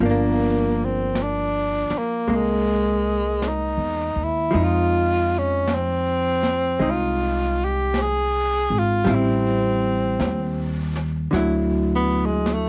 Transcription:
0.01 G1 F3 A#3, brush sweep
0.06 D4
0.11 A#3
0.85 C4
1.15 brush sweep, snare, hi-hat pedal
1.23 D4
1.90 muted upright bass stroke, snare
1.98 A#3
2.27 C2 G#3 A#3, brush sweep
2.34 G#3
3.42 brush sweep, snare, hi-hat pedal
3.48 D#4
3.77 E2
4.16 D#2
4.24 E4
4.51 F2 F3 G#3, brush sweep
4.55 D#4
4.63 F4
5.38 C#4
5.68 brush sweep, snare, hi-hat pedal
5.74 C4
6.43 snare
6.80 C2 G#3 D#4, brush sweep
6.90 F4
7.64 G4
7.94 brush sweep, snare, hi-hat pedal
8.01 G#4
8.70 G#1
8.79 F4
9.05 A1 G3 C4, brush sweep, snare
9.10 E4
9.15 C4
10.20 D#2, brush sweep, snare, hi-hat pedal
10.96 snare
11.31 D2 D3 F#3, brush sweep, snare
11.36 E4
11.96 B3
12.26 G#3
12.46 brush sweep, snare, hi-hat pedal
12.53 A3

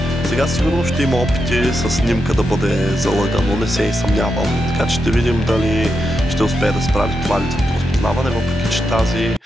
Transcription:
Already playing: E1 E2 B2 E3 D5
0.08 snare
0.24 snare, open hi-hat
0.58 F1 F2 C3 F3 C5, kick, open hi-hat
0.93 E5, open hi-hat
1.28 E1 E2 B2 E3, kick, open hi-hat
1.47 D5
1.63 F5, snare, open hi-hat
1.99 F1 F2 C3 F3, kick, open hi-hat
2.34 kick, open hi-hat
2.69 D5, open hi-hat
2.87 snare
3.03 A1 A2 E3 A3, snare, open hi-hat
3.38 A#1 A#2 F3 A#3 B4, kick, open hi-hat
3.74 E5, open hi-hat
4.08 B1 B2 F#3 B3, kick, open hi-hat
4.43 E1 E2 B2 E3, snare, open hi-hat
4.47 G5
4.78 open hi-hat
5.13 E1 E2 B2 E3, kick, open hi-hat
5.49 E5, open hi-hat
5.84 snare, open hi-hat
6.18 F1 F2 C3 F3 D5, kick, open hi-hat
6.54 G5, open hi-hat
6.89 E1 E2 B2 E3, kick, open hi-hat
7.24 A5, snare, open hi-hat
7.58 F1 F2 C3 F3, kick, open hi-hat
7.94 kick, open hi-hat
8.29 D5, open hi-hat
8.48 snare
8.64 A1 A2 E3 A3, snare, open hi-hat
8.99 A#1 A#2 F3 A#3 D5, kick, open hi-hat

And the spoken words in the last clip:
Сега сигурно ще има опити с снимка да бъде залъгано, не се и съмнявам, така че ще видим дали ще успее да справи с това лицевото разпознаване, въпреки че тази